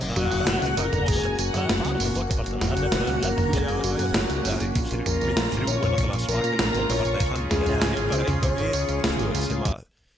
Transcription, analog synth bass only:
0.01 F#1
0.17 F#1
0.32 F#1
0.47 F#1
0.62 C#2
0.78 F#1
0.93 F#1
1.08 F#1
1.24 F#1
1.39 F#1
1.54 F#2
1.69 F#1
1.85 C#2
2.00 F#1
2.16 F#1
2.31 F#1
2.46 F#1
2.61 F#1
2.77 F#1
2.92 F#1
3.08 C#2
3.23 F#1
3.38 F#1
3.53 F#1
3.69 F#1
3.84 F#1
3.99 F#2
4.15 F#1
4.30 C#2
4.45 F#1
4.60 F#1
4.76 A#1
4.91 A#1
5.06 A#1
5.22 A#1
5.37 A#1
5.52 G#1
5.67 A#1
5.82 A#1
5.98 A#1
6.13 A#1
6.29 A#1
6.44 A#2
6.59 A#1
6.74 G#1
6.90 A#1
7.05 A#1
7.20 C#2
7.36 C#2
7.51 C#2
7.66 C#2
7.82 C#2
7.97 G#1
8.12 C#2
8.28 C#2
8.43 C#2
8.58 G#1
8.74 C#2
8.89 C#2
9.04 C#2
9.19 G#1
9.35 C#2
9.50 C#2
9.65 F#1

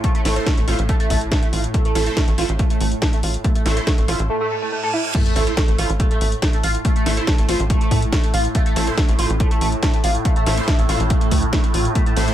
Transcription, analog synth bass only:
0.25 A1
0.58 A1
0.68 A1
0.79 A1
1.10 A1
1.53 A1
1.95 A1
2.28 A1
2.38 A1
2.49 A1
2.81 A1
3.23 A1
3.66 A1
3.98 A1
4.08 A1
4.19 A1
5.36 A1
5.68 A1
5.78 A1
5.90 A1
6.21 A1
6.64 A1
7.06 A1
7.38 A1
7.49 A1
7.60 A1
7.91 A2
8.34 A1
8.76 A1
9.09 A1
9.19 A1
9.30 A1
9.61 A1
10.04 A1
10.46 A1
10.79 A1
10.89 A1
11.00 A1
11.32 D2
11.74 A1
12.17 A1

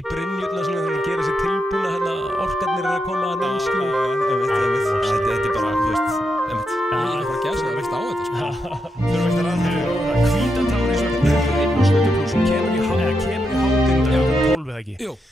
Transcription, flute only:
0.04 D6
0.61 D6
1.17 C6
1.73 C6
2.30 C6
2.85 C6
3.40 D6
4.49 D6
5.04 D6
5.56 C6
6.12 C6
6.67 C6
7.24 A#5
7.82 A#5
8.40 A5
8.70 A#5

